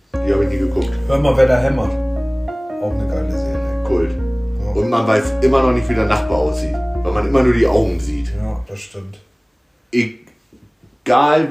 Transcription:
0.14 0.75 A#1 loud
0.14 0.44 C#4 medium
0.14 0.44 C#5 loud
0.46 0.76 C4 medium
0.46 0.76 C5 medium
0.78 1.80 A#1 loud
0.78 1.38 A#3 medium
0.78 1.38 A#4 medium
1.42 1.82 C4 medium
1.42 1.82 C5 medium
1.84 2.46 A#1 loud
1.84 2.15 C#4 medium
1.84 2.14 C#5 medium
2.16 2.47 D#4 medium
2.16 2.46 D#5 medium
2.48 2.67 F4 medium
2.48 2.66 F5 medium
2.70 2.88 D#4 medium
2.70 2.88 D#5 medium
2.90 3.52 A#1 loud
2.90 3.09 C#4 medium
2.90 3.09 C#5 medium
3.12 3.31 D#4 medium
3.12 3.30 D#5 medium
3.33 3.52 C#4 medium
3.33 3.51 C#5 medium
3.54 4.16 A#1 loud
3.54 3.85 C#4 medium
3.54 3.84 C#5 loud
3.86 4.17 C4 medium
3.86 4.16 C5 medium
4.18 4.80 A#1 loud
4.18 4.79 A#3 medium
4.18 4.78 A#4 medium
4.82 5.23 C4 medium
4.82 5.22 C5 medium
5.25 6.27 A#1 loud
5.25 5.55 C#4 medium
5.25 5.55 C#5 loud
5.56 5.87 D#4 medium
5.56 5.86 D#5 medium
5.89 6.07 F4 medium
5.89 6.07 F5 medium
6.09 6.28 D#4 medium
6.09 6.28 D#5 medium
6.31 6.92 A#1 loud
6.31 6.71 D#4 medium
6.31 6.71 D#5 medium
6.74 6.92 F4 medium
6.74 6.92 F5 medium
6.95 8.61 A#1 loud
6.95 8.19 F4 medium

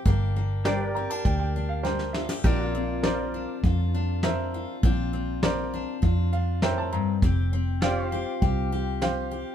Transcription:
0.05 1.06 G1 medium
0.05 0.59 G2 medium
0.05 0.36 A#3 medium
0.05 0.96 D4 medium
0.05 1.25 G4 medium
0.05 kick loud
0.05 open hi-hat medium
0.36 2.44 A#3 medium
0.65 1.19 G3 medium
0.65 1.16 G4 medium
0.65 2.43 G4 medium
0.65 1.16 A#4 medium
0.65 0.92 C5 medium
0.65 1.17 D5 medium
0.65 2.44 D5 medium
0.65 snare loud
0.65 open hi-hat medium
0.92 2.44 A#4 medium
0.92 1.09 A#5 medium
0.96 1.10 C4 medium
1.10 1.55 D4 medium
1.10 1.24 A5 medium
1.25 2.26 D2 medium
1.25 1.79 D3 medium
1.25 2.14 G4 medium
1.25 1.38 G5 medium
1.25 kick loud
1.25 open hi-hat medium
1.40 1.68 G5 medium
1.56 2.45 D4 medium
1.69 1.83 F5 medium
1.83 2.38 G3 medium
1.83 2.35 G4 medium
1.83 2.35 A#4 medium
1.83 2.35 C5 medium
1.83 2.12 G5 medium
1.83 snare medium
1.99 snare medium
2.13 2.29 F4 medium
2.13 2.42 E5 medium
2.13 snare medium
2.29 2.44 G4 soft
2.29 snare loud
2.44 3.45 A#1 medium
2.44 2.98 A#2 medium
2.44 2.74 C4 medium
2.44 3.34 D4 medium
2.44 3.64 F4 medium
2.44 2.69 G4 medium
2.44 7.19 A#4 medium
2.44 7.20 D5 medium
2.44 kick loud
2.44 crash medium
2.69 7.19 F4 medium
2.75 4.83 C4 medium
3.03 3.58 F3 medium
3.03 3.55 A#4 medium
3.03 3.55 C5 medium
3.03 3.55 D5 medium
3.03 snare loud
3.34 3.93 D4 medium
3.63 4.64 F2 medium
3.63 4.18 F2 medium
3.63 4.54 F4 medium
3.63 kick loud
3.63 open hi-hat soft
3.94 4.80 D4 medium
4.23 4.78 F3 medium
4.23 4.75 A#4 medium
4.23 4.75 C5 medium
4.23 4.75 E5 medium
4.23 snare loud
4.54 4.85 F4 medium
4.83 5.84 A#1 medium
4.83 5.37 A#2 medium
4.83 5.13 C4 medium
4.83 5.72 D4 medium
4.83 6.03 F4 medium
4.83 kick loud
4.83 open hi-hat medium
5.13 7.23 C4 medium
5.43 5.97 F3 medium
5.43 5.94 A#4 medium
5.43 5.94 C5 medium
5.43 5.94 D5 medium
5.43 snare loud
5.74 6.32 D4 medium
6.02 6.56 F2 medium
6.02 7.04 F2 medium
6.02 7.24 F4 medium
6.02 kick loud
6.02 open hi-hat medium
6.33 7.19 D4 medium
6.33 6.61 F5 medium
6.62 6.92 A2 medium
6.62 7.14 A#4 medium
6.62 7.14 C5 medium
6.62 7.14 E5 medium
6.62 6.77 G5 medium
6.62 snare loud
6.78 6.92 A5 medium
6.93 7.22 G2 medium
6.93 7.20 A#5 medium
7.22 8.23 F1 medium
7.22 7.76 F2 medium
7.22 7.53 C4 medium
7.22 8.11 G4 medium
7.22 kick loud
7.22 open hi-hat medium
7.53 9.55 C4 medium
7.82 8.36 F3 medium
7.82 9.55 F4 medium
7.82 8.33 G4 medium
7.82 9.55 G4 medium
7.82 8.34 C5 medium
7.82 8.09 D5 medium
7.82 8.34 F5 loud
7.82 snare loud
8.09 8.41 G4 medium
8.09 9.55 C5 medium
8.41 9.43 C2 medium
8.41 8.96 C3 medium
8.41 8.71 G4 medium
8.41 kick loud
8.41 open hi-hat soft
8.72 9.30 G4 medium
9.01 9.55 F3 medium
9.01 9.53 G4 medium
9.01 9.53 C5 medium
9.01 9.53 F5 medium
9.01 snare loud
9.01 open hi-hat soft
9.31 9.55 G4 medium

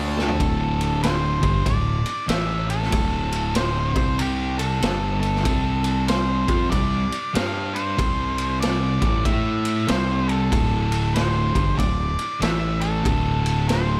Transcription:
0.00 0.36 D2 medium
0.00 0.38 D3 medium
0.00 0.39 A3 loud
0.00 0.39 D4 loud
0.18 1.03 A4 medium
0.18 snare medium
0.29 floor tom medium
0.40 1.39 D1 medium
0.40 1.41 D2 loud
0.40 1.41 A2 loud
0.40 1.40 D3 loud
0.40 kick loud
0.40 ride medium
0.81 ride medium
1.03 1.68 C5 medium
1.03 snare loud
1.03 ride medium
1.41 1.65 G1 medium
1.41 1.64 G2 loud
1.41 1.64 D3 medium
1.41 1.65 G3 medium
1.41 kick loud
1.41 ride medium
1.64 2.03 D1 medium
1.64 1.97 D2 medium
1.64 1.97 A2 medium
1.64 2.25 D5 medium
1.64 kick loud
1.64 ride medium
2.06 ride medium
2.27 2.88 A1 medium
2.27 2.90 A2 loud
2.27 2.91 E3 loud
2.27 2.91 A3 loud
2.27 2.66 E5 medium
2.27 snare loud
2.27 ride medium
2.70 3.56 A4 medium
2.70 ride medium
2.82 snare soft
2.91 3.92 D1 loud
2.91 3.93 D2 medium
2.91 3.93 A2 loud
2.91 3.94 D3 medium
2.91 kick loud
2.91 ride loud
3.32 ride medium
3.55 3.96 C5 medium
3.55 snare loud
3.55 ride medium
3.94 4.78 C2 medium
3.94 4.80 C3 loud
3.94 4.81 G3 loud
3.94 4.81 C4 loud
3.94 4.20 C5 medium
3.94 kick loud
3.94 ride medium
4.19 4.56 G4 medium
4.19 ride loud
4.58 5.19 A4 medium
4.58 ride medium
4.81 5.41 G1 medium
4.81 5.44 G2 loud
4.81 5.44 D3 loud
4.81 5.44 G3 medium
4.81 snare loud
4.81 ride medium
5.20 6.08 A4 loud
5.20 ride medium
5.35 snare soft
5.44 6.44 C2 loud
5.44 6.46 C3 medium
5.44 6.47 G3 medium
5.44 6.46 C4 loud
5.44 kick loud
5.44 ride medium
5.84 ride medium
6.08 6.70 C5 medium
6.08 snare loud
6.08 ride medium
6.47 6.70 F2 medium
6.47 6.70 F3 medium
6.47 6.70 C4 loud
6.47 6.71 F4 loud
6.47 kick loud
6.47 ride medium
6.70 7.09 C2 medium
6.70 7.02 C3 medium
6.70 7.03 G3 medium
6.70 7.36 D5 medium
6.70 kick medium
6.70 ride medium
7.12 ride medium
7.34 7.94 G2 medium
7.34 7.96 G3 medium
7.34 7.97 D4 medium
7.34 7.98 G4 loud
7.34 7.76 F5 loud
7.34 snare loud
7.34 ride medium
7.75 8.60 C5 loud
7.75 ride medium
7.97 8.97 C2 medium
7.97 8.99 C3 medium
7.97 9.00 G3 medium
7.97 9.00 C4 loud
7.97 kick loud
7.97 ride loud
8.38 ride medium
8.60 9.26 D5 medium
8.60 snare loud
8.60 ride medium
9.01 9.23 A1 medium
9.01 9.24 A2 medium
9.01 9.24 E3 loud
9.01 9.24 A3 loud
9.01 kick loud
9.01 ride medium
9.25 9.84 A2 medium
9.25 9.87 A3 medium
9.25 9.88 E4 medium
9.25 9.88 A4 loud
9.25 9.90 E5 medium
9.25 kick loud
9.25 ride medium
9.65 ride medium
9.88 10.48 C2 medium
9.88 10.50 C3 medium
9.88 10.50 G3 medium
9.88 10.51 C4 loud
9.88 10.29 C5 loud
9.88 snare loud
9.88 ride medium
10.28 11.17 A4 loud
10.28 ride medium
10.51 11.51 D1 medium
10.51 11.53 D2 medium
10.51 11.53 A2 medium
10.51 11.53 D3 medium
10.51 kick loud
10.51 ride loud
10.92 ride medium
11.14 11.78 C5 loud
11.14 snare medium
11.14 ride medium
11.53 11.77 G1 medium
11.53 11.76 G2 loud
11.53 11.77 D3 loud
11.53 11.77 G3 loud
11.53 kick loud
11.53 ride medium
11.77 12.15 D1 medium
11.77 12.09 D2 medium
11.77 12.10 A2 medium
11.77 12.42 D5 loud
11.77 kick medium
11.77 ride medium
12.19 ride medium
12.40 13.01 A1 medium
12.40 13.03 A2 loud
12.40 13.04 E3 loud
12.40 13.04 A3 loud
12.40 12.83 E5 loud
12.40 snare loud
12.40 ride medium
12.81 13.68 A4 loud
12.81 ride medium
13.04 14.00 D1 medium
13.04 14.00 D2 medium
13.04 14.00 A2 loud
13.04 14.00 D3 medium
13.04 kick loud
13.04 ride medium
13.46 ride medium
13.69 14.00 C5 loud
13.69 snare loud
13.69 ride medium

